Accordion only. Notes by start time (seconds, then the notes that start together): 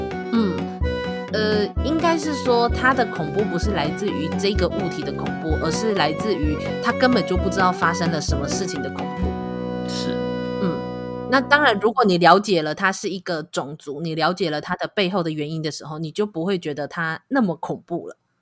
0.10 F#5
0.23 F#5
0.35 A#5
0.82 B5
1.76 E5
2.00 F#5
2.11 G5
2.23 B5
2.45 G5
2.60 F#5
2.70 F#5
2.83 E5
2.95 F#5
3.19 G5
3.40 F#5
3.63 E5
3.87 F#5
3.99 G5
4.10 B5
4.31 G5
4.44 F#5
4.57 F#5
4.70 E5
4.82 F#5
5.04 G5
5.28 F#5
5.51 F#5
5.63 A#5
5.74 B5
5.91 D6
5.97 C#6
6.33 B5
6.43 A#5
6.54 C#6
6.67 B5
6.91 C#6
7.38 E5
7.60 F#5
7.71 G5
7.83 B5
8.07 G5
8.31 E5
8.43 D5
8.53 F#5
8.58 G5
8.66 F#5
8.76 F#5
9.02 B5
9.22 B3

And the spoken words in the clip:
嗯，呃，应该是说他的恐怖不是来自于这个物体的恐怖，而是来自于他根本就不知道发生了什么事情的恐怖。是，嗯。那当然，如果你了解了它是一个种族，你了解了它的背后的原因的时候，你就不会觉得它那么恐怖了。